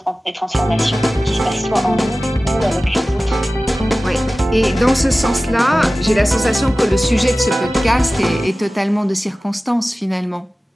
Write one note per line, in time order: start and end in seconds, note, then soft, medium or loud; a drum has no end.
0.55 1.22 A1 loud
0.55 8.19 C3 medium
0.55 2.45 A3 medium
0.55 0.68 C4 medium
0.55 0.68 G4 medium
0.55 4.35 G4 medium
0.55 0.68 A4 medium
0.55 kick loud
0.55 closed hi-hat medium
0.68 0.78 A3 medium
0.79 0.85 E4 loud
0.79 snare soft
0.79 closed hi-hat medium
0.92 snare soft
1.03 1.09 E4 loud
1.03 snare loud
1.03 closed hi-hat medium
1.16 1.62 G4 medium
1.16 kick loud
1.27 1.76 A1 loud
1.27 kick loud
1.27 open hi-hat medium
1.39 1.51 C4 medium
1.39 1.51 G4 medium
1.39 1.51 A4 loud
1.39 snare soft
1.51 closed hi-hat medium
1.64 1.75 G4 medium
1.75 2.90 G1 medium
1.75 snare medium
1.75 closed hi-hat medium
1.88 1.96 A3 loud
1.99 2.04 A3 loud
1.99 snare loud
1.99 closed hi-hat medium
2.12 closed hi-hat soft
2.23 2.35 C4 loud
2.23 closed hi-hat medium
2.36 kick medium
2.47 4.37 B3 medium
2.47 2.60 C4 medium
2.47 2.60 G4 medium
2.47 2.60 A4 medium
2.47 kick loud
2.47 closed hi-hat medium
2.60 2.71 A3 medium
2.60 snare soft
2.71 2.77 E4 loud
2.71 closed hi-hat medium
2.84 kick loud
2.95 3.00 E4 loud
2.95 snare loud
2.95 closed hi-hat medium
3.08 3.54 G4 medium
3.08 kick loud
3.19 3.62 A1 loud
3.19 kick medium
3.19 closed hi-hat medium
3.31 3.43 C4 medium
3.31 3.43 G4 medium
3.31 3.43 A4 loud
3.31 snare soft
3.43 closed hi-hat medium
3.56 3.66 G4 medium
3.67 3.76 E1 medium
3.67 snare medium
3.67 closed hi-hat medium
3.80 4.34 G1 loud
3.80 3.88 A3 loud
3.91 3.96 A3 loud
3.91 snare loud
3.91 closed hi-hat medium
4.04 snare medium
4.15 4.27 C4 loud
4.15 snare soft
4.15 closed hi-hat medium
4.27 snare soft
4.39 5.06 F1 loud
4.39 6.29 F3 medium
4.39 6.29 A3 medium
4.39 4.52 C4 medium
4.39 4.52 F4 medium
4.39 4.52 A4 medium
4.39 kick loud
4.39 closed hi-hat medium
4.52 4.62 F3 medium
4.63 4.69 C4 loud
4.63 snare soft
4.63 closed hi-hat medium
4.75 snare soft
4.87 4.93 C4 loud
4.87 snare loud
4.87 closed hi-hat medium
5.00 5.46 E4 medium
5.00 kick loud
5.11 5.54 F1 loud
5.11 kick loud
5.11 open hi-hat medium
5.24 5.35 C4 medium
5.24 5.35 F4 medium
5.24 5.35 A4 loud
5.24 snare medium
5.35 closed hi-hat medium
5.48 5.58 E4 medium
5.59 snare medium
5.59 closed hi-hat medium
5.72 5.81 G1 soft
5.72 5.80 F3 loud
5.83 6.14 G1 medium
5.83 5.89 F3 loud
5.83 snare loud
5.83 closed hi-hat medium
5.95 closed hi-hat soft
6.07 6.19 A3 loud
6.07 closed hi-hat medium
6.19 6.74 C2 loud
6.19 kick loud
6.30 8.21 B3 medium
6.30 6.44 C4 medium
6.30 8.21 E4 medium
6.30 6.44 E4 medium
6.30 6.44 B4 medium
6.30 kick loud
6.30 closed hi-hat medium
6.43 6.54 C4 medium
6.43 snare soft
6.55 6.61 G4 loud
6.55 closed hi-hat medium
6.68 kick medium
6.78 6.84 G4 loud
6.78 snare loud
6.78 closed hi-hat medium
6.92 7.38 B4 medium
6.92 kick loud
7.02 7.46 C2 loud
7.02 kick loud
7.02 closed hi-hat medium
7.16 snare soft
7.27 closed hi-hat medium
7.40 7.50 B4 medium
7.51 7.64 C4 loud
7.51 7.64 E4 medium
7.51 7.64 B4 loud
7.51 snare soft
7.51 closed hi-hat medium
7.63 7.73 G1 soft
7.63 7.72 C4 loud
7.74 8.06 G1 medium
7.74 7.80 C4 loud
7.74 snare loud
7.74 closed hi-hat medium
7.88 kick medium
7.99 8.11 E4 loud
7.99 kick medium
7.99 open hi-hat medium
8.11 8.20 G1 medium
8.11 snare soft
8.23 8.45 A1 loud
8.23 8.45 C3 medium
8.23 8.45 A3 medium
8.23 8.41 C4 medium
8.23 8.41 G4 medium
8.23 8.45 G4 medium
8.23 8.41 A4 loud
8.23 snare loud
8.23 crash medium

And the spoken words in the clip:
transformations qui se passent soit en nous ou avec les autres. Oui. Et dans ce sens-là, j'ai la sensation que le sujet de ce podcast est totalement de circonstance finalement.